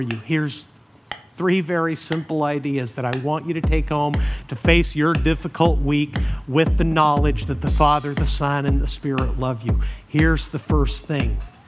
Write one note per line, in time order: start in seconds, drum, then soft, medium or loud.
0.11 finger snap loud
1.11 finger snap loud
2.12 finger snap loud
3.13 finger snap loud
3.64 kick loud
4.14 finger snap loud
4.14 kick loud
4.65 kick loud
5.15 finger snap loud
5.15 kick loud
5.65 kick loud
6.16 finger snap loud
6.16 kick loud
6.66 kick loud
6.66 high tom medium
6.79 high tom soft
6.91 mid tom medium
7.04 mid tom medium
7.17 kick loud
7.17 mid tom medium
7.29 mid tom medium
7.42 floor tom medium
7.54 floor tom medium
7.67 kick loud
7.67 crash medium
8.17 finger snap loud
8.17 kick loud
8.68 kick loud
9.18 finger snap loud
9.18 kick loud
9.69 kick loud
10.19 finger snap loud
10.19 kick loud
10.70 kick loud
11.20 finger snap loud
11.20 kick loud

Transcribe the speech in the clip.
you? Here's three very simple ideas that I want you to take home to face your difficult week with the knowledge that the Father, the Son, and the Spirit love you. Here's the first thing